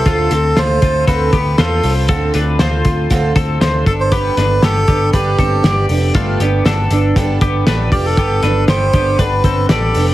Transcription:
<<
  \new Staff \with { instrumentName = "Melodica" } { \time 4/4 \key g \mixolydian \tempo 4 = 118 a'4 c''4 b'4 a'8. r16 | r2. r8 a'16 c''16 | b'4 a'4 g'4. r8 | r2. r8 g'16 a'16~ |
a'4 c''4 b'4 a'8. r16 | }
  \new Staff \with { instrumentName = "Clean electric guitar" } { \time 4/4 \key g \mixolydian <a f'>8 <c' a'>8 <a f'>8 <a f'>8 <c' a'>8 <b g'>8 <f' c''>4 | <c' a'>8 <d' b'>8 <f' c''>4. <c' a'>8 <f' c''>8 <d' a'>8 | <b g'>8 <d' b'>8 <b g'>8 <b g'>8 <d' b'>8 <c' a'>8 <g' d''>4 | <a f'>8 <b g'>8 <d' a'>4. <b g'>8 <d' b'>8 <f' d''>8 |
<b g'>8 <d' b'>8 <b g'>8 <b g'>8 <d' b'>8 <c' a'>8 <g' d''>4 | }
  \new Staff \with { instrumentName = "Twelve-string acoustic guitar" } { \time 4/4 \key g \mixolydian <d a c' f' a'>8 <c' f' a'>8 <a c' f' a'>8 <c' f' a'>8 <d a c' f' a'>8 <c' f' a'>8 <a c' f' a'>8 <c' f' a'>8 | <d a c' f' a'>8 <c' f' a'>8 <a c' f' a'>8 <c' f' a'>8 <d a c' f' a'>8 r8 <a c' f' a'>8 <b d' a'>8 | <g b d' a'>8 <b d' a'>8 <g b d' a'>8 <b d' a'>8 <g b d' a'>8 <b d' a'>8 <g b d' a'>8 <b d' a'>8 | <g b d' a'>8 <b d' a'>8 <g b d' a'>8 <b d' a'>8 <g b d' a'>8 <b d' a'>8 <g b d' a'>8 <b d' a'>8 |
<g b d' a'>8 <b d' a'>8 <g b d' a'>8 <b d' a'>8 <g b d' a'>8 <b d' a'>8 <g b d' a'>8 <b d' a'>8 | }
  \new Staff \with { instrumentName = "Picked electric bass" } { \clef bass \time 4/4 \key g \mixolydian d,8 d,8 d,8 d,8 d,8 d,8 e,8 c,8 | d,8 d,8 d,8 d,8 d,8 d,8 d,8 g,,8~ | g,,8 g,,8 g,,8 g,,8 g,,8 g,,8 g,,8 f,,8 | g,,8 g,,8 g,,8 g,,8 g,,8 g,,8 a,,8 f,,8 |
g,,8 g,,8 g,,8 g,,8 g,,8 g,,8 a,,8 f,,8 | }
  \new DrumStaff \with { instrumentName = "Drums" } \drummode { \time 4/4 <hh bd>8 hh8 <hh sn>8 <hh bd>8 <hh bd>8 <hh bd>8 <hh sn>8 hho8 | <hh bd>8 hh8 <hh sn>8 <hh bd>8 <hh bd>8 <hh bd>8 <hh sn>8 <hh bd>8 | <hh bd>8 <hh sn>8 <hh sn>8 <hh bd>8 <hh bd>8 <hh bd>8 <hh sn>8 hho8 | <hh bd>8 hh8 <hh sn>8 hh8 <hh bd>8 <hh bd>8 <hh sn>8 <hho bd>8 |
<hh bd>8 <hh sn>8 <hh sn>8 <hh bd>8 <hh bd>8 <hh bd>8 <hh sn>8 hho8 | }
>>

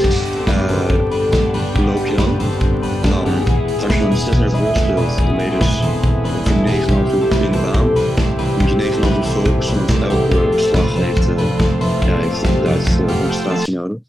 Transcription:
<<
  \new Staff \with { instrumentName = "Soft synth lead" } { \time 4/4 \key g \mixolydian \tempo 4 = 140 g'4 r8 b'8 a'4. g'8~ | g'8 r2. aes'8~ | aes'4. b'8 b'8 e''4 d''8 | e''2. r8 g'8~ |
g'4 r8 b'8 a'4. g'8~ | g'8 r2. a'8~ | a'4. c''8 c''8 a'4 b'8 | c''2. r4 | }
  \new Staff \with { instrumentName = "Clean electric guitar" } { \time 4/4 \key g \mixolydian <b g'>8. <c' a'>16 <d' b'>8 <c' a'>4 <d' b'>8 <d' a'>8 <d' b'>8 | <b g'>8. <c' a'>16 <d' b'>8 <c' a'>4 <d' b'>8 <d' a'>8 <b g'>8 | <b gis'>8. <c' a'>16 <e' b'>8 <b gis'>4 <d' b'>8 <e' a'>8 <d' b'>8 | <b gis'>8. <c' a'>16 <e' b'>8 <c' a'>4 <d' b'>8 <e' a'>8 <b gis'>8 |
<c' g'>8. <c' a'>16 <e' b'>8 <c' a'>4 <d' b'>8 <c' a'>8 <d' b'>8 | <c' g'>8. <c' a'>16 <e' b'>8 <c' a'>4 <d' b'>8 <c' a'>8 <b g'>8 | <c' g'>8. <c' a'>16 <f' b'>8 <c' a'>4 <d' b'>8 <c' a'>8 <e' c''>8 | <c' a'>8. <a f'>16 <c' g'>8 <a f'>4 <b g'>8 <c' a'>8 <c' a'>8 | }
  \new Staff \with { instrumentName = "Transistor combo organ" } { \time 4/4 \key g \mixolydian << { r1 | r1 | r1 | r1 |
r1 | r1 | r1 | r2 r8 f''8 g''8 a''8 | } \\ { <b d' g'>1~ | <b d' g'>1 | <b e' gis'>1~ | <b e' gis'>1 |
<c' e' g'>1~ | <c' e' g'>1 | <c' f' a'>1~ | <c' f' a'>1 | } >> }
  \new Staff \with { instrumentName = "Clean electric guitar" } { \time 4/4 \key g \mixolydian <g, d g b d'>8. <g b d'>8. <d g b d'>8 <d g b d'>8. <g, d g b d'>8. <g, d g b d'>8 | <g, d g b d'>8. <g b d'>8. <d g b d'>8 <d g b d'>8. <g, d g b d'>8. <g, d g b d'>8 | <e gis b e'>8. <gis b e'>8. <e gis b e'>8 <e gis b e'>8. <e gis b e'>8. <e gis b e'>8 | <e gis b e'>8. <gis b e'>8. <e gis b e'>8 <e gis b e'>8. <e gis b e'>8. <e gis b e'>8 |
<c e g c' e'>8. <g c' e'>8. <e g c' e'>8 <e g c' e'>8. <c e g c' e'>8. <c e g c' e'>8 | <c e g c' e'>8. <g c' e'>8. <e g c' e'>8 <e g c' e'>8. <c e g c' e'>8. <c e g c' e'>8 | <f a c' f'>8. <a c' f'>8. <f a c' f'>8 <f a c' f'>8. <f a c' f'>8. <f a c' f'>8 | <f a c' f'>8. <a c' f'>8. <f a c' f'>8 <f a c' f'>8. <f a c' f'>8. <f a c' f'>8 | }
  \new Staff \with { instrumentName = "Double bass" } { \clef bass \time 4/4 \key g \mixolydian g,,4 g,,8 g,,8 g,,8 g,,8 g,,8 g,,8 | g,,4 g,,8 g,,8 g,,8 g,,8 g,,8 g,,8 | e,,4 e,,8 e,,8 e,,8 e,,8 e,,8 e,,8 | e,,4 e,,8 e,,8 e,,8 e,,8 e,,8 e,,8 |
c,4 c,8 c,8 c,8 c,8 c,8 c,8 | c,4 c,8 c,8 c,8 c,8 c,8 c,8 | f,,4 f,,8 f,,8 f,,8 f,,8 f,,8 f,,8 | f,,4 f,,8 f,,8 f,,8 f,,8 r4 | }
  \new DrumStaff \with { instrumentName = "Drums" } \drummode { \time 4/4 <cymc bd>8 hho8 <hh bd sn>8 hho8 <hh bd>8 hho8 <hh bd sn>8 hho8 | <hh bd>8 hho8 <bd sn>8 hho8 <hh bd>8 hho8 <bd sn>8 hho8 | <hh bd>8 hho8 <hh bd sn>8 hho8 <hh bd>8 hho8 <hh bd sn>8 hho8 | <hh bd>8 hho8 <hh bd sn>8 hho8 <hh bd>8 hho8 <hh bd sn>8 hho8 |
<hh bd>8 hho8 <hh bd sn>8 hho8 <hh bd>8 hho8 <bd sn>8 hho8 | <hh bd>8 hho8 <hh bd sn>8 hho8 <hh bd>8 hho8 <hh bd sn>8 hho8 | <hh bd>8 hho8 <hh bd sn>8 hho8 <hh bd>8 hho8 <hh bd sn>8 hho8 | <hh bd>8 hho8 <hh bd sn>8 hho8 <hh bd>8 hho8 r4 | }
>>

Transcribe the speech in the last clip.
Uh, loop je dan. En dan, als je dan 36 hol speelt, dan ben je dus ongeveer 9,5 uur in de baan. Moet je 9,5 uur focussen, want elke slag heeft, uh, ja, heeft de uiterste concentratie nodig.